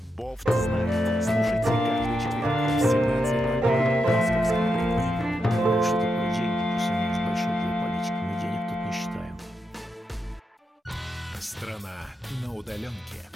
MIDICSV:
0, 0, Header, 1, 6, 480
1, 0, Start_track
1, 0, Key_signature, -1, "major"
1, 0, Tempo, 394218
1, 581, Time_signature, 3, 2, 24, 8
1, 3938, Tempo, 424929
1, 5378, Tempo, 465477
1, 6338, Tempo, 481541
1, 12788, End_track
2, 0, Start_track
2, 0, Title_t, "Recorder"
2, 0, Program_c, 0, 74
2, 585, Note_on_c, 0, 72, 78
2, 1030, Note_off_c, 0, 72, 0
2, 1061, Note_on_c, 0, 74, 80
2, 1531, Note_off_c, 0, 74, 0
2, 1542, Note_on_c, 0, 76, 71
2, 2010, Note_off_c, 0, 76, 0
2, 2019, Note_on_c, 0, 77, 83
2, 2490, Note_on_c, 0, 79, 86
2, 2509, Note_off_c, 0, 77, 0
2, 2971, Note_on_c, 0, 77, 85
2, 2989, Note_off_c, 0, 79, 0
2, 3445, Note_on_c, 0, 72, 84
2, 3463, Note_off_c, 0, 77, 0
2, 3944, Note_on_c, 0, 74, 86
2, 3961, Note_off_c, 0, 72, 0
2, 4388, Note_off_c, 0, 74, 0
2, 4395, Note_on_c, 0, 77, 73
2, 4446, Note_on_c, 0, 76, 79
2, 4457, Note_off_c, 0, 77, 0
2, 4868, Note_off_c, 0, 76, 0
2, 4877, Note_on_c, 0, 76, 92
2, 5380, Note_on_c, 0, 77, 71
2, 5395, Note_off_c, 0, 76, 0
2, 6091, Note_off_c, 0, 77, 0
2, 6328, Note_on_c, 0, 77, 69
2, 9968, Note_off_c, 0, 77, 0
2, 12788, End_track
3, 0, Start_track
3, 0, Title_t, "Lute"
3, 0, Program_c, 1, 24
3, 557, Note_on_c, 1, 60, 44
3, 569, Note_on_c, 1, 69, 45
3, 581, Note_on_c, 1, 41, 47
3, 1493, Note_off_c, 1, 41, 0
3, 1545, Note_on_c, 1, 45, 54
3, 1963, Note_off_c, 1, 60, 0
3, 1970, Note_off_c, 1, 69, 0
3, 1973, Note_off_c, 1, 45, 0
3, 1994, Note_on_c, 1, 62, 45
3, 2012, Note_on_c, 1, 70, 47
3, 2026, Note_on_c, 1, 46, 51
3, 2928, Note_off_c, 1, 46, 0
3, 2932, Note_off_c, 1, 62, 0
3, 2941, Note_off_c, 1, 70, 0
3, 2948, Note_on_c, 1, 62, 52
3, 2967, Note_on_c, 1, 70, 45
3, 2986, Note_on_c, 1, 50, 56
3, 3411, Note_off_c, 1, 50, 0
3, 3421, Note_on_c, 1, 60, 55
3, 3423, Note_off_c, 1, 70, 0
3, 3425, Note_off_c, 1, 62, 0
3, 3438, Note_on_c, 1, 70, 47
3, 3451, Note_on_c, 1, 48, 50
3, 4356, Note_off_c, 1, 48, 0
3, 4359, Note_off_c, 1, 60, 0
3, 4368, Note_off_c, 1, 70, 0
3, 4373, Note_on_c, 1, 60, 47
3, 4388, Note_on_c, 1, 70, 51
3, 4398, Note_on_c, 1, 48, 55
3, 4834, Note_off_c, 1, 48, 0
3, 4836, Note_off_c, 1, 60, 0
3, 4850, Note_on_c, 1, 60, 46
3, 4857, Note_off_c, 1, 70, 0
3, 4862, Note_on_c, 1, 69, 40
3, 4876, Note_on_c, 1, 53, 50
3, 5332, Note_off_c, 1, 60, 0
3, 5345, Note_on_c, 1, 60, 39
3, 5346, Note_off_c, 1, 69, 0
3, 5360, Note_on_c, 1, 69, 45
3, 6047, Note_off_c, 1, 53, 0
3, 6293, Note_off_c, 1, 60, 0
3, 6300, Note_off_c, 1, 69, 0
3, 6339, Note_on_c, 1, 41, 50
3, 6412, Note_on_c, 1, 53, 50
3, 6479, Note_on_c, 1, 60, 43
3, 6550, Note_on_c, 1, 69, 48
3, 6618, Note_on_c, 1, 72, 52
3, 10672, Note_off_c, 1, 41, 0
3, 10708, Note_off_c, 1, 53, 0
3, 10741, Note_off_c, 1, 60, 0
3, 10777, Note_off_c, 1, 69, 0
3, 10811, Note_off_c, 1, 72, 0
3, 12788, End_track
4, 0, Start_track
4, 0, Title_t, "Viola"
4, 0, Program_c, 2, 41
4, 595, Note_on_c, 2, 57, 59
4, 1977, Note_off_c, 2, 57, 0
4, 2015, Note_on_c, 2, 62, 54
4, 2952, Note_off_c, 2, 62, 0
4, 2976, Note_on_c, 2, 62, 60
4, 3454, Note_on_c, 2, 58, 57
4, 3472, Note_off_c, 2, 62, 0
4, 4392, Note_off_c, 2, 58, 0
4, 4399, Note_on_c, 2, 58, 64
4, 4870, Note_off_c, 2, 58, 0
4, 4885, Note_on_c, 2, 57, 52
4, 5371, Note_off_c, 2, 57, 0
4, 5387, Note_on_c, 2, 57, 67
4, 5600, Note_off_c, 2, 57, 0
4, 5624, Note_on_c, 2, 58, 50
4, 5859, Note_on_c, 2, 60, 58
4, 5875, Note_off_c, 2, 58, 0
4, 6093, Note_off_c, 2, 60, 0
4, 6099, Note_on_c, 2, 62, 54
4, 6337, Note_off_c, 2, 62, 0
4, 6344, Note_on_c, 2, 57, 55
4, 9976, Note_off_c, 2, 57, 0
4, 12788, End_track
5, 0, Start_track
5, 0, Title_t, "Cello"
5, 0, Program_c, 3, 42
5, 590, Note_on_c, 3, 41, 55
5, 1550, Note_on_c, 3, 45, 51
5, 1568, Note_off_c, 3, 41, 0
5, 2024, Note_on_c, 3, 46, 59
5, 2042, Note_off_c, 3, 45, 0
5, 2981, Note_on_c, 3, 50, 61
5, 2999, Note_off_c, 3, 46, 0
5, 3449, Note_off_c, 3, 50, 0
5, 3457, Note_on_c, 3, 48, 66
5, 4386, Note_off_c, 3, 48, 0
5, 4410, Note_on_c, 3, 48, 65
5, 4876, Note_off_c, 3, 48, 0
5, 4885, Note_on_c, 3, 53, 60
5, 6069, Note_off_c, 3, 53, 0
5, 6345, Note_on_c, 3, 53, 55
5, 9977, Note_off_c, 3, 53, 0
5, 12788, End_track
6, 0, Start_track
6, 0, Title_t, "Frame drum"
6, 579, Note_on_c, 9, 64, 84
6, 701, Note_off_c, 9, 64, 0
6, 1304, Note_on_c, 9, 64, 45
6, 1426, Note_off_c, 9, 64, 0
6, 1545, Note_on_c, 9, 64, 53
6, 1667, Note_off_c, 9, 64, 0
6, 1789, Note_on_c, 9, 64, 47
6, 1910, Note_off_c, 9, 64, 0
6, 2029, Note_on_c, 9, 64, 77
6, 2151, Note_off_c, 9, 64, 0
6, 2745, Note_on_c, 9, 64, 50
6, 2867, Note_off_c, 9, 64, 0
6, 2985, Note_on_c, 9, 64, 47
6, 3107, Note_off_c, 9, 64, 0
6, 3226, Note_on_c, 9, 64, 51
6, 3348, Note_off_c, 9, 64, 0
6, 3458, Note_on_c, 9, 64, 73
6, 3580, Note_off_c, 9, 64, 0
6, 4172, Note_on_c, 9, 64, 48
6, 4285, Note_off_c, 9, 64, 0
6, 4404, Note_on_c, 9, 64, 47
6, 4517, Note_off_c, 9, 64, 0
6, 4645, Note_on_c, 9, 64, 51
6, 4758, Note_off_c, 9, 64, 0
6, 4888, Note_on_c, 9, 64, 79
6, 5000, Note_off_c, 9, 64, 0
6, 5619, Note_on_c, 9, 64, 46
6, 5722, Note_off_c, 9, 64, 0
6, 5857, Note_on_c, 9, 64, 47
6, 5960, Note_off_c, 9, 64, 0
6, 6099, Note_on_c, 9, 64, 47
6, 6202, Note_off_c, 9, 64, 0
6, 6343, Note_on_c, 9, 64, 80
6, 6442, Note_off_c, 9, 64, 0
6, 12788, End_track
0, 0, End_of_file